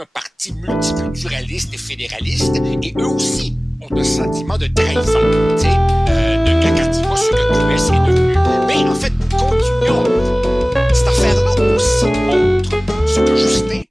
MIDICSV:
0, 0, Header, 1, 6, 480
1, 0, Start_track
1, 0, Tempo, 283822
1, 856, Time_signature, 4, 2, 24, 8
1, 23381, End_track
2, 0, Start_track
2, 0, Title_t, "Alto saxophone"
2, 0, Program_c, 0, 65
2, 8068, Note_on_c, 0, 69, 74
2, 8198, Note_off_c, 0, 69, 0
2, 8386, Note_on_c, 0, 71, 77
2, 8461, Note_off_c, 0, 71, 0
2, 8575, Note_on_c, 0, 69, 96
2, 9448, Note_off_c, 0, 69, 0
2, 9536, Note_on_c, 0, 67, 85
2, 10290, Note_on_c, 0, 64, 93
2, 10316, Note_off_c, 0, 67, 0
2, 11911, Note_on_c, 0, 67, 74
2, 11936, Note_off_c, 0, 64, 0
2, 12198, Note_on_c, 0, 69, 87
2, 12223, Note_off_c, 0, 67, 0
2, 12376, Note_off_c, 0, 69, 0
2, 12396, Note_on_c, 0, 71, 99
2, 13352, Note_on_c, 0, 67, 81
2, 13377, Note_off_c, 0, 71, 0
2, 13637, Note_off_c, 0, 67, 0
2, 13650, Note_on_c, 0, 66, 80
2, 14085, Note_off_c, 0, 66, 0
2, 14128, Note_on_c, 0, 67, 81
2, 15219, Note_off_c, 0, 67, 0
2, 15764, Note_on_c, 0, 67, 72
2, 16023, Note_off_c, 0, 67, 0
2, 16082, Note_on_c, 0, 69, 80
2, 16276, Note_on_c, 0, 71, 84
2, 16302, Note_off_c, 0, 69, 0
2, 16538, Note_off_c, 0, 71, 0
2, 16591, Note_on_c, 0, 71, 78
2, 17030, Note_on_c, 0, 69, 78
2, 17056, Note_off_c, 0, 71, 0
2, 17237, Note_on_c, 0, 71, 81
2, 17262, Note_off_c, 0, 69, 0
2, 18162, Note_off_c, 0, 71, 0
2, 18190, Note_on_c, 0, 73, 93
2, 18477, Note_on_c, 0, 71, 95
2, 18502, Note_off_c, 0, 73, 0
2, 19598, Note_on_c, 0, 69, 83
2, 19623, Note_off_c, 0, 71, 0
2, 19910, Note_on_c, 0, 71, 97
2, 19936, Note_off_c, 0, 69, 0
2, 20388, Note_on_c, 0, 68, 84
2, 20413, Note_off_c, 0, 71, 0
2, 20834, Note_off_c, 0, 68, 0
2, 20845, Note_on_c, 0, 66, 84
2, 21282, Note_off_c, 0, 66, 0
2, 21513, Note_on_c, 0, 68, 71
2, 21641, Note_off_c, 0, 68, 0
2, 21810, Note_on_c, 0, 69, 92
2, 23355, Note_off_c, 0, 69, 0
2, 23381, End_track
3, 0, Start_track
3, 0, Title_t, "Grand piano"
3, 0, Program_c, 1, 0
3, 1140, Note_on_c, 1, 52, 61
3, 1146, Note_on_c, 1, 57, 54
3, 1157, Note_on_c, 1, 62, 52
3, 1167, Note_on_c, 1, 67, 53
3, 1172, Note_on_c, 1, 71, 67
3, 1774, Note_off_c, 1, 52, 0
3, 1777, Note_off_c, 1, 57, 0
3, 1782, Note_off_c, 1, 62, 0
3, 1787, Note_off_c, 1, 67, 0
3, 1790, Note_off_c, 1, 71, 0
3, 4043, Note_on_c, 1, 50, 49
3, 4047, Note_on_c, 1, 55, 44
3, 4059, Note_on_c, 1, 60, 47
3, 4065, Note_on_c, 1, 66, 47
3, 4065, Note_on_c, 1, 69, 52
3, 4666, Note_off_c, 1, 50, 0
3, 4667, Note_off_c, 1, 55, 0
3, 4673, Note_off_c, 1, 60, 0
3, 4676, Note_off_c, 1, 66, 0
3, 4676, Note_off_c, 1, 69, 0
3, 4990, Note_on_c, 1, 50, 52
3, 4992, Note_on_c, 1, 55, 43
3, 5002, Note_on_c, 1, 66, 47
3, 5004, Note_on_c, 1, 60, 45
3, 5021, Note_on_c, 1, 69, 51
3, 5619, Note_off_c, 1, 50, 0
3, 5620, Note_off_c, 1, 55, 0
3, 5625, Note_off_c, 1, 66, 0
3, 5626, Note_off_c, 1, 60, 0
3, 5634, Note_off_c, 1, 69, 0
3, 6607, Note_on_c, 1, 50, 51
3, 6616, Note_on_c, 1, 55, 44
3, 6624, Note_on_c, 1, 60, 45
3, 6632, Note_on_c, 1, 66, 46
3, 6635, Note_on_c, 1, 69, 52
3, 7073, Note_off_c, 1, 50, 0
3, 7078, Note_off_c, 1, 55, 0
3, 7082, Note_off_c, 1, 60, 0
3, 7085, Note_on_c, 1, 52, 38
3, 7086, Note_off_c, 1, 66, 0
3, 7086, Note_off_c, 1, 69, 0
3, 7088, Note_on_c, 1, 57, 41
3, 7099, Note_on_c, 1, 67, 39
3, 7100, Note_on_c, 1, 62, 40
3, 7111, Note_on_c, 1, 69, 42
3, 7357, Note_off_c, 1, 52, 0
3, 7359, Note_off_c, 1, 57, 0
3, 7364, Note_off_c, 1, 67, 0
3, 7365, Note_off_c, 1, 62, 0
3, 7370, Note_off_c, 1, 69, 0
3, 8043, Note_on_c, 1, 52, 41
3, 8050, Note_on_c, 1, 57, 40
3, 8060, Note_on_c, 1, 62, 36
3, 8060, Note_on_c, 1, 67, 36
3, 8078, Note_on_c, 1, 71, 47
3, 8529, Note_off_c, 1, 52, 0
3, 8532, Note_off_c, 1, 57, 0
3, 8538, Note_off_c, 1, 62, 0
3, 8538, Note_off_c, 1, 67, 0
3, 8546, Note_off_c, 1, 71, 0
3, 8821, Note_on_c, 1, 52, 67
3, 8833, Note_on_c, 1, 57, 57
3, 8834, Note_on_c, 1, 62, 56
3, 8843, Note_on_c, 1, 67, 56
3, 8844, Note_on_c, 1, 71, 64
3, 9452, Note_off_c, 1, 52, 0
3, 9458, Note_off_c, 1, 57, 0
3, 9459, Note_off_c, 1, 62, 0
3, 9464, Note_off_c, 1, 67, 0
3, 9464, Note_off_c, 1, 71, 0
3, 11223, Note_on_c, 1, 52, 55
3, 11227, Note_on_c, 1, 57, 44
3, 11247, Note_on_c, 1, 62, 44
3, 11248, Note_on_c, 1, 67, 52
3, 11255, Note_on_c, 1, 71, 57
3, 11391, Note_off_c, 1, 52, 0
3, 11393, Note_off_c, 1, 57, 0
3, 11403, Note_off_c, 1, 62, 0
3, 11403, Note_off_c, 1, 67, 0
3, 11407, Note_off_c, 1, 71, 0
3, 12668, Note_on_c, 1, 52, 65
3, 12676, Note_on_c, 1, 57, 64
3, 12691, Note_on_c, 1, 62, 63
3, 12696, Note_on_c, 1, 67, 61
3, 12704, Note_on_c, 1, 71, 67
3, 13294, Note_off_c, 1, 52, 0
3, 13298, Note_off_c, 1, 57, 0
3, 13305, Note_off_c, 1, 62, 0
3, 13307, Note_off_c, 1, 67, 0
3, 13311, Note_off_c, 1, 71, 0
3, 14296, Note_on_c, 1, 54, 49
3, 14297, Note_on_c, 1, 59, 51
3, 14305, Note_on_c, 1, 64, 47
3, 14318, Note_on_c, 1, 69, 52
3, 14324, Note_on_c, 1, 72, 56
3, 14559, Note_off_c, 1, 54, 0
3, 14559, Note_off_c, 1, 59, 0
3, 14563, Note_off_c, 1, 64, 0
3, 14570, Note_off_c, 1, 69, 0
3, 14573, Note_off_c, 1, 72, 0
3, 14774, Note_on_c, 1, 50, 59
3, 14778, Note_on_c, 1, 55, 53
3, 14788, Note_on_c, 1, 60, 52
3, 14793, Note_on_c, 1, 66, 52
3, 14804, Note_on_c, 1, 69, 67
3, 15038, Note_off_c, 1, 50, 0
3, 15040, Note_off_c, 1, 55, 0
3, 15044, Note_off_c, 1, 60, 0
3, 15047, Note_off_c, 1, 66, 0
3, 15053, Note_off_c, 1, 69, 0
3, 16700, Note_on_c, 1, 53, 57
3, 16703, Note_on_c, 1, 58, 53
3, 16708, Note_on_c, 1, 63, 49
3, 16720, Note_on_c, 1, 68, 49
3, 16727, Note_on_c, 1, 72, 57
3, 16961, Note_off_c, 1, 53, 0
3, 16962, Note_off_c, 1, 58, 0
3, 16965, Note_off_c, 1, 63, 0
3, 16971, Note_off_c, 1, 68, 0
3, 16974, Note_off_c, 1, 72, 0
3, 16983, Note_on_c, 1, 54, 46
3, 16990, Note_on_c, 1, 59, 44
3, 16991, Note_on_c, 1, 64, 45
3, 17001, Note_on_c, 1, 69, 44
3, 17007, Note_on_c, 1, 73, 60
3, 17404, Note_off_c, 1, 54, 0
3, 17408, Note_off_c, 1, 59, 0
3, 17408, Note_off_c, 1, 64, 0
3, 17413, Note_off_c, 1, 69, 0
3, 17416, Note_off_c, 1, 73, 0
3, 17644, Note_on_c, 1, 54, 49
3, 17654, Note_on_c, 1, 59, 39
3, 17659, Note_on_c, 1, 64, 40
3, 17669, Note_on_c, 1, 73, 48
3, 17673, Note_on_c, 1, 69, 42
3, 17913, Note_off_c, 1, 54, 0
3, 17918, Note_off_c, 1, 59, 0
3, 17920, Note_off_c, 1, 64, 0
3, 17925, Note_off_c, 1, 73, 0
3, 17927, Note_off_c, 1, 69, 0
3, 18896, Note_on_c, 1, 56, 64
3, 18898, Note_on_c, 1, 61, 60
3, 18915, Note_on_c, 1, 66, 59
3, 18923, Note_on_c, 1, 71, 60
3, 18923, Note_on_c, 1, 74, 67
3, 19066, Note_off_c, 1, 56, 0
3, 19067, Note_off_c, 1, 61, 0
3, 19075, Note_off_c, 1, 66, 0
3, 19079, Note_off_c, 1, 71, 0
3, 19079, Note_off_c, 1, 74, 0
3, 19559, Note_on_c, 1, 56, 52
3, 19570, Note_on_c, 1, 61, 46
3, 19572, Note_on_c, 1, 66, 49
3, 19576, Note_on_c, 1, 71, 44
3, 19581, Note_on_c, 1, 74, 50
3, 19831, Note_off_c, 1, 56, 0
3, 19836, Note_off_c, 1, 61, 0
3, 19837, Note_off_c, 1, 66, 0
3, 19839, Note_off_c, 1, 71, 0
3, 19841, Note_off_c, 1, 74, 0
3, 20320, Note_on_c, 1, 57, 64
3, 20324, Note_on_c, 1, 62, 53
3, 20337, Note_on_c, 1, 68, 58
3, 20337, Note_on_c, 1, 73, 59
3, 20353, Note_on_c, 1, 76, 64
3, 20960, Note_off_c, 1, 57, 0
3, 20962, Note_off_c, 1, 62, 0
3, 20969, Note_off_c, 1, 68, 0
3, 20969, Note_off_c, 1, 73, 0
3, 20976, Note_off_c, 1, 76, 0
3, 22260, Note_on_c, 1, 57, 66
3, 22261, Note_on_c, 1, 60, 62
3, 22277, Note_on_c, 1, 62, 62
3, 22285, Note_on_c, 1, 66, 61
3, 22287, Note_on_c, 1, 72, 76
3, 22890, Note_off_c, 1, 57, 0
3, 22891, Note_off_c, 1, 60, 0
3, 22899, Note_off_c, 1, 62, 0
3, 22903, Note_off_c, 1, 66, 0
3, 22904, Note_off_c, 1, 72, 0
3, 23381, End_track
4, 0, Start_track
4, 0, Title_t, "Upright bass"
4, 0, Program_c, 2, 32
4, 831, Note_on_c, 2, 33, 68
4, 1438, Note_off_c, 2, 33, 0
4, 1499, Note_on_c, 2, 38, 48
4, 1627, Note_off_c, 2, 38, 0
4, 1637, Note_on_c, 2, 40, 57
4, 1783, Note_off_c, 2, 40, 0
4, 1793, Note_on_c, 2, 28, 77
4, 2717, Note_off_c, 2, 28, 0
4, 2766, Note_on_c, 2, 33, 65
4, 3494, Note_off_c, 2, 33, 0
4, 3735, Note_on_c, 2, 28, 79
4, 4648, Note_off_c, 2, 28, 0
4, 4692, Note_on_c, 2, 33, 72
4, 5607, Note_off_c, 2, 33, 0
4, 5644, Note_on_c, 2, 28, 77
4, 6372, Note_off_c, 2, 28, 0
4, 6604, Note_on_c, 2, 33, 68
4, 7331, Note_off_c, 2, 33, 0
4, 7570, Note_on_c, 2, 28, 77
4, 8019, Note_off_c, 2, 28, 0
4, 8049, Note_on_c, 2, 40, 55
4, 8498, Note_off_c, 2, 40, 0
4, 8521, Note_on_c, 2, 33, 76
4, 9249, Note_off_c, 2, 33, 0
4, 9485, Note_on_c, 2, 28, 86
4, 10400, Note_off_c, 2, 28, 0
4, 10453, Note_on_c, 2, 33, 80
4, 10899, Note_off_c, 2, 33, 0
4, 10923, Note_on_c, 2, 40, 66
4, 11373, Note_off_c, 2, 40, 0
4, 11399, Note_on_c, 2, 28, 83
4, 12126, Note_off_c, 2, 28, 0
4, 12360, Note_on_c, 2, 33, 80
4, 13086, Note_off_c, 2, 33, 0
4, 13136, Note_on_c, 2, 31, 64
4, 13302, Note_off_c, 2, 31, 0
4, 13312, Note_on_c, 2, 28, 89
4, 13915, Note_off_c, 2, 28, 0
4, 13958, Note_on_c, 2, 36, 59
4, 14100, Note_off_c, 2, 36, 0
4, 14110, Note_on_c, 2, 40, 61
4, 14264, Note_off_c, 2, 40, 0
4, 14274, Note_on_c, 2, 33, 68
4, 15192, Note_off_c, 2, 33, 0
4, 15243, Note_on_c, 2, 28, 88
4, 16157, Note_off_c, 2, 28, 0
4, 16200, Note_on_c, 2, 35, 64
4, 16925, Note_off_c, 2, 35, 0
4, 17168, Note_on_c, 2, 30, 84
4, 17890, Note_off_c, 2, 30, 0
4, 17944, Note_on_c, 2, 36, 61
4, 18115, Note_off_c, 2, 36, 0
4, 18130, Note_on_c, 2, 35, 79
4, 19041, Note_off_c, 2, 35, 0
4, 19079, Note_on_c, 2, 30, 87
4, 19806, Note_off_c, 2, 30, 0
4, 19862, Note_on_c, 2, 42, 69
4, 20024, Note_off_c, 2, 42, 0
4, 20034, Note_on_c, 2, 35, 68
4, 20488, Note_off_c, 2, 35, 0
4, 20519, Note_on_c, 2, 33, 61
4, 20970, Note_off_c, 2, 33, 0
4, 21007, Note_on_c, 2, 30, 100
4, 21920, Note_off_c, 2, 30, 0
4, 21964, Note_on_c, 2, 38, 77
4, 22880, Note_off_c, 2, 38, 0
4, 22916, Note_on_c, 2, 33, 80
4, 23381, Note_off_c, 2, 33, 0
4, 23381, End_track
5, 0, Start_track
5, 0, Title_t, "Muted upright bass strokes"
5, 3551, Note_on_c, 9, 29, 31
5, 3720, Note_off_c, 9, 29, 0
5, 6422, Note_on_c, 9, 29, 34
5, 6591, Note_off_c, 9, 29, 0
5, 7385, Note_on_c, 9, 29, 32
5, 7554, Note_off_c, 9, 29, 0
5, 9310, Note_on_c, 9, 29, 34
5, 9480, Note_off_c, 9, 29, 0
5, 12174, Note_on_c, 9, 29, 35
5, 12343, Note_off_c, 9, 29, 0
5, 16992, Note_on_c, 9, 29, 33
5, 17161, Note_off_c, 9, 29, 0
5, 23381, End_track
6, 0, Start_track
6, 0, Title_t, "Drums"
6, 8512, Note_on_c, 9, 51, 49
6, 8681, Note_off_c, 9, 51, 0
6, 9003, Note_on_c, 9, 44, 47
6, 9003, Note_on_c, 9, 51, 62
6, 9173, Note_off_c, 9, 44, 0
6, 9173, Note_off_c, 9, 51, 0
6, 9295, Note_on_c, 9, 51, 41
6, 9464, Note_off_c, 9, 51, 0
6, 9486, Note_on_c, 9, 51, 43
6, 9655, Note_off_c, 9, 51, 0
6, 9953, Note_on_c, 9, 44, 59
6, 9953, Note_on_c, 9, 51, 61
6, 10123, Note_off_c, 9, 44, 0
6, 10123, Note_off_c, 9, 51, 0
6, 10261, Note_on_c, 9, 51, 70
6, 10268, Note_on_c, 9, 36, 79
6, 10430, Note_off_c, 9, 51, 0
6, 10437, Note_off_c, 9, 36, 0
6, 10934, Note_on_c, 9, 44, 51
6, 10934, Note_on_c, 9, 51, 66
6, 11103, Note_off_c, 9, 44, 0
6, 11103, Note_off_c, 9, 51, 0
6, 11228, Note_on_c, 9, 51, 39
6, 11236, Note_on_c, 9, 38, 49
6, 11397, Note_off_c, 9, 51, 0
6, 11405, Note_off_c, 9, 38, 0
6, 11412, Note_on_c, 9, 51, 47
6, 11581, Note_off_c, 9, 51, 0
6, 11890, Note_on_c, 9, 44, 51
6, 11890, Note_on_c, 9, 51, 71
6, 12059, Note_off_c, 9, 44, 0
6, 12059, Note_off_c, 9, 51, 0
6, 12192, Note_on_c, 9, 51, 42
6, 12361, Note_off_c, 9, 51, 0
6, 12376, Note_on_c, 9, 51, 45
6, 12545, Note_off_c, 9, 51, 0
6, 12852, Note_on_c, 9, 44, 50
6, 12852, Note_on_c, 9, 51, 64
6, 13021, Note_off_c, 9, 44, 0
6, 13021, Note_off_c, 9, 51, 0
6, 13155, Note_on_c, 9, 51, 40
6, 13324, Note_off_c, 9, 51, 0
6, 13330, Note_on_c, 9, 51, 46
6, 13499, Note_off_c, 9, 51, 0
6, 13801, Note_on_c, 9, 44, 61
6, 13801, Note_on_c, 9, 51, 64
6, 13970, Note_off_c, 9, 44, 0
6, 13970, Note_off_c, 9, 51, 0
6, 14099, Note_on_c, 9, 51, 44
6, 14268, Note_off_c, 9, 51, 0
6, 14286, Note_on_c, 9, 51, 49
6, 14455, Note_off_c, 9, 51, 0
6, 14577, Note_on_c, 9, 51, 39
6, 14746, Note_off_c, 9, 51, 0
6, 14760, Note_on_c, 9, 44, 61
6, 14760, Note_on_c, 9, 51, 65
6, 14929, Note_off_c, 9, 44, 0
6, 14929, Note_off_c, 9, 51, 0
6, 15065, Note_on_c, 9, 51, 38
6, 15234, Note_off_c, 9, 51, 0
6, 15245, Note_on_c, 9, 51, 49
6, 15414, Note_off_c, 9, 51, 0
6, 15553, Note_on_c, 9, 38, 29
6, 15722, Note_off_c, 9, 38, 0
6, 15731, Note_on_c, 9, 44, 59
6, 15731, Note_on_c, 9, 51, 69
6, 15900, Note_off_c, 9, 44, 0
6, 15900, Note_off_c, 9, 51, 0
6, 16032, Note_on_c, 9, 51, 38
6, 16201, Note_off_c, 9, 51, 0
6, 16221, Note_on_c, 9, 51, 48
6, 16390, Note_off_c, 9, 51, 0
6, 16693, Note_on_c, 9, 44, 50
6, 16693, Note_on_c, 9, 51, 61
6, 16862, Note_off_c, 9, 44, 0
6, 16862, Note_off_c, 9, 51, 0
6, 16995, Note_on_c, 9, 51, 64
6, 17164, Note_off_c, 9, 51, 0
6, 17643, Note_on_c, 9, 44, 55
6, 17643, Note_on_c, 9, 51, 64
6, 17812, Note_off_c, 9, 44, 0
6, 17812, Note_off_c, 9, 51, 0
6, 17943, Note_on_c, 9, 51, 41
6, 18112, Note_off_c, 9, 51, 0
6, 18128, Note_on_c, 9, 51, 45
6, 18298, Note_off_c, 9, 51, 0
6, 18423, Note_on_c, 9, 51, 62
6, 18432, Note_on_c, 9, 36, 72
6, 18592, Note_off_c, 9, 51, 0
6, 18602, Note_off_c, 9, 36, 0
6, 18606, Note_on_c, 9, 44, 59
6, 18775, Note_off_c, 9, 44, 0
6, 18903, Note_on_c, 9, 51, 58
6, 19072, Note_off_c, 9, 51, 0
6, 19563, Note_on_c, 9, 44, 69
6, 19563, Note_on_c, 9, 51, 70
6, 19732, Note_off_c, 9, 44, 0
6, 19732, Note_off_c, 9, 51, 0
6, 20049, Note_on_c, 9, 51, 47
6, 20218, Note_off_c, 9, 51, 0
6, 20531, Note_on_c, 9, 44, 63
6, 20531, Note_on_c, 9, 51, 69
6, 20700, Note_off_c, 9, 44, 0
6, 20700, Note_off_c, 9, 51, 0
6, 20822, Note_on_c, 9, 51, 56
6, 20991, Note_off_c, 9, 51, 0
6, 21292, Note_on_c, 9, 51, 39
6, 21461, Note_off_c, 9, 51, 0
6, 21482, Note_on_c, 9, 44, 59
6, 21482, Note_on_c, 9, 51, 63
6, 21651, Note_off_c, 9, 44, 0
6, 21651, Note_off_c, 9, 51, 0
6, 21775, Note_on_c, 9, 51, 59
6, 21784, Note_on_c, 9, 38, 73
6, 21944, Note_off_c, 9, 51, 0
6, 21953, Note_off_c, 9, 38, 0
6, 22445, Note_on_c, 9, 44, 64
6, 22445, Note_on_c, 9, 51, 66
6, 22614, Note_off_c, 9, 44, 0
6, 22614, Note_off_c, 9, 51, 0
6, 22747, Note_on_c, 9, 51, 41
6, 22756, Note_on_c, 9, 38, 47
6, 22916, Note_off_c, 9, 51, 0
6, 22925, Note_off_c, 9, 38, 0
6, 22940, Note_on_c, 9, 48, 37
6, 23109, Note_off_c, 9, 48, 0
6, 23229, Note_on_c, 9, 48, 40
6, 23381, Note_off_c, 9, 48, 0
6, 23381, End_track
0, 0, End_of_file